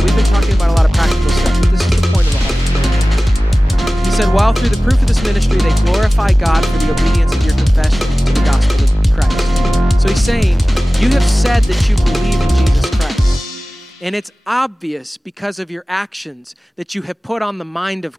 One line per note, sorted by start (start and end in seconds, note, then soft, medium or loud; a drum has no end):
0.00 2.11 C4 medium
0.00 2.11 D#4 medium
0.00 2.13 G#4 medium
0.08 0.93 G#1 loud
0.08 0.22 F3 loud
0.08 0.22 C4 medium
0.08 0.22 F4 loud
0.08 snare soft
0.08 closed hi-hat loud
0.17 snare medium
0.25 closed hi-hat medium
0.33 snare soft
0.42 snare loud
0.42 closed hi-hat loud
0.42 closed hi-hat medium
0.51 kick loud
0.51 snare soft
0.51 snare medium
0.59 closed hi-hat medium
0.69 closed hi-hat soft
0.77 kick loud
0.77 closed hi-hat loud
0.77 closed hi-hat medium
0.94 1.44 D#1 loud
0.94 1.70 F3 loud
0.94 1.70 C4 medium
0.94 1.70 F4 loud
0.94 kick medium
0.94 snare medium
0.94 closed hi-hat medium
0.98 snare medium
0.98 closed hi-hat medium
1.02 snare medium
1.02 snare soft
1.02 closed hi-hat medium
1.02 closed hi-hat soft
1.06 snare medium
1.06 closed hi-hat medium
1.11 snare loud
1.11 closed hi-hat loud
1.11 closed hi-hat medium
1.20 snare medium
1.29 snare loud
1.29 closed hi-hat medium
1.37 snare soft
1.37 snare loud
1.37 closed hi-hat soft
1.37 closed hi-hat medium
1.46 1.79 F1 loud
1.46 snare loud
1.46 closed hi-hat medium
1.46 closed hi-hat loud
1.54 closed hi-hat medium
1.54 closed hi-hat soft
1.63 kick loud
1.63 snare soft
1.63 closed hi-hat medium
1.72 1.80 F3 medium
1.72 1.80 C4 medium
1.72 1.80 F4 medium
1.80 2.13 F2 loud
1.80 snare loud
1.80 snare medium
1.80 closed hi-hat medium
1.80 closed hi-hat loud
1.89 kick medium
1.89 snare medium
1.97 closed hi-hat medium
2.03 snare loud
2.15 2.48 F1 loud
2.15 kick loud
2.15 closed hi-hat medium
2.15 downlifter medium
2.24 closed hi-hat soft
2.32 kick medium
2.32 closed hi-hat medium
2.32 closed hi-hat loud
2.41 snare soft
2.49 2.82 F1 loud
2.49 snare loud
2.49 closed hi-hat medium
2.58 snare medium
2.66 closed hi-hat medium
2.66 closed hi-hat loud
2.75 snare soft
2.84 3.69 G#1 loud
2.84 2.98 F3 medium
2.84 2.98 C4 medium
2.84 2.98 F4 loud
2.84 snare soft
2.84 closed hi-hat loud
2.84 closed hi-hat medium
2.91 snare medium
3.01 closed hi-hat medium
3.01 closed hi-hat loud
3.10 snare medium
3.18 snare loud
3.18 closed hi-hat medium
3.27 kick loud
3.27 snare soft
3.27 snare medium
3.36 closed hi-hat medium
3.53 kick loud
3.53 closed hi-hat medium
3.70 4.20 D#1 loud
3.70 4.45 F3 loud
3.70 4.45 C4 medium
3.70 4.45 F4 loud
3.70 kick medium
3.70 closed hi-hat medium
3.78 snare medium
3.78 snare soft
3.87 snare loud
3.87 closed hi-hat medium
3.96 snare medium
4.04 snare soft
4.04 closed hi-hat medium
4.13 snare soft
4.22 4.70 F1 loud
4.22 closed hi-hat medium
4.39 kick loud
4.39 closed hi-hat medium
4.39 closed hi-hat loud
4.47 4.61 F3 medium
4.47 4.61 C4 medium
4.47 4.61 F4 medium
4.55 snare loud
4.55 closed hi-hat medium
4.65 kick medium
4.65 snare medium
4.70 4.89 E1 loud
4.70 closed hi-hat medium
4.91 5.24 F1 loud
4.91 kick loud
4.91 closed hi-hat medium
4.99 closed hi-hat soft
5.07 kick medium
5.07 closed hi-hat medium
5.16 snare soft
5.25 5.58 F1 medium
5.25 snare loud
5.25 closed hi-hat medium
5.33 snare medium
5.42 closed hi-hat medium
5.51 snare soft
5.59 6.44 G#1 loud
5.59 5.73 F3 loud
5.59 5.73 C4 medium
5.59 5.73 F4 loud
5.59 snare soft
5.59 closed hi-hat medium
5.69 snare soft
5.76 closed hi-hat medium
5.85 snare soft
5.94 snare loud
5.94 closed hi-hat medium
6.02 kick loud
6.02 snare soft
6.02 snare medium
6.11 closed hi-hat medium
6.20 closed hi-hat soft
6.29 kick loud
6.29 closed hi-hat medium
6.45 6.96 D#1 loud
6.45 7.21 F3 loud
6.45 7.21 C4 medium
6.45 7.21 F4 loud
6.45 kick medium
6.45 closed hi-hat medium
6.54 snare medium
6.54 snare soft
6.63 snare loud
6.63 closed hi-hat medium
6.72 snare medium
6.80 snare soft
6.80 closed hi-hat medium
6.97 7.31 F1 loud
6.97 snare loud
6.97 closed hi-hat medium
7.06 snare medium
7.06 snare soft
7.14 kick loud
7.14 closed hi-hat medium
7.23 7.32 F3 medium
7.23 7.32 C4 medium
7.23 7.32 F4 medium
7.32 7.65 C2 medium
7.32 snare loud
7.32 closed hi-hat medium
7.41 kick medium
7.41 snare medium
7.49 closed hi-hat medium
7.58 snare soft
7.67 8.00 F1 loud
7.67 kick loud
7.67 closed hi-hat medium
7.75 closed hi-hat soft
7.84 kick medium
7.84 closed hi-hat medium
7.92 snare soft
8.01 8.34 F1 medium
8.01 snare loud
8.01 closed hi-hat medium
8.09 snare medium
8.18 closed hi-hat medium
8.27 snare soft
8.35 9.20 G#1 loud
8.35 8.49 F3 loud
8.35 8.49 C4 medium
8.35 8.49 F4 loud
8.35 snare soft
8.35 closed hi-hat medium
8.44 snare medium
8.53 closed hi-hat medium
8.61 snare medium
8.70 snare loud
8.70 closed hi-hat medium
8.79 kick loud
8.79 snare soft
8.79 snare medium
8.87 closed hi-hat medium
9.04 kick loud
9.04 closed hi-hat medium
9.22 9.72 D#1 medium
9.22 9.97 F3 loud
9.22 9.97 C4 medium
9.22 9.97 F4 loud
9.22 kick medium
9.22 closed hi-hat medium
9.29 snare medium
9.29 snare soft
9.38 snare loud
9.38 closed hi-hat medium
9.48 snare medium
9.56 snare soft
9.56 closed hi-hat medium
9.65 snare soft
9.73 10.41 F1 medium
9.73 closed hi-hat medium
9.90 kick loud
9.90 closed hi-hat medium
9.99 10.13 F3 medium
9.99 10.13 C4 medium
9.99 10.13 F4 medium
10.08 snare loud
10.08 closed hi-hat medium
10.17 kick medium
10.17 snare medium
10.25 closed hi-hat medium
10.42 10.75 F1 loud
10.42 kick loud
10.42 closed hi-hat medium
10.51 closed hi-hat soft
10.60 kick medium
10.60 closed hi-hat medium
10.68 snare soft
10.76 11.10 F1 medium
10.76 snare loud
10.76 closed hi-hat medium
10.86 snare medium
10.94 snare loud
10.94 closed hi-hat medium
10.94 closed hi-hat loud
11.03 snare soft
11.11 11.96 G#1 loud
11.11 11.25 F3 loud
11.11 11.25 C4 medium
11.11 11.25 F4 loud
11.11 snare soft
11.11 closed hi-hat medium
11.20 snare loud
11.20 closed hi-hat medium
11.28 snare soft
11.28 closed hi-hat loud
11.37 closed hi-hat medium
11.45 snare loud
11.45 closed hi-hat medium
11.54 kick loud
11.54 snare soft
11.54 snare medium
11.63 closed hi-hat medium
11.63 closed hi-hat loud
11.71 snare medium
11.71 closed hi-hat medium
11.76 snare medium
11.76 closed hi-hat medium
11.80 kick loud
11.80 snare loud
11.80 closed hi-hat medium
11.97 12.48 D#1 medium
11.97 12.73 F3 loud
11.97 12.73 C4 medium
11.97 12.73 F4 loud
11.97 kick medium
11.97 closed hi-hat loud
11.97 closed hi-hat medium
12.06 snare medium
12.06 snare soft
12.15 snare loud
12.15 closed hi-hat medium
12.23 snare medium
12.32 snare medium
12.32 closed hi-hat loud
12.32 closed hi-hat medium
12.41 snare soft
12.49 12.82 C2 loud
12.49 closed hi-hat medium
12.58 snare soft
12.58 closed hi-hat soft
12.66 kick loud
12.66 snare soft
12.66 closed hi-hat medium
12.66 closed hi-hat loud
12.75 12.89 F3 medium
12.75 12.89 C4 medium
12.75 12.89 F4 medium
12.75 closed hi-hat medium
12.84 snare loud
12.84 closed hi-hat medium
12.92 kick medium
12.92 snare medium
12.92 closed hi-hat medium
13.01 snare loud
13.01 closed hi-hat loud
13.01 closed hi-hat medium
13.09 snare medium
13.09 snare soft
13.18 13.34 F1 medium
13.18 13.31 F3 medium
13.18 13.31 C4 medium
13.18 13.31 F4 medium
13.18 kick loud
13.18 crash medium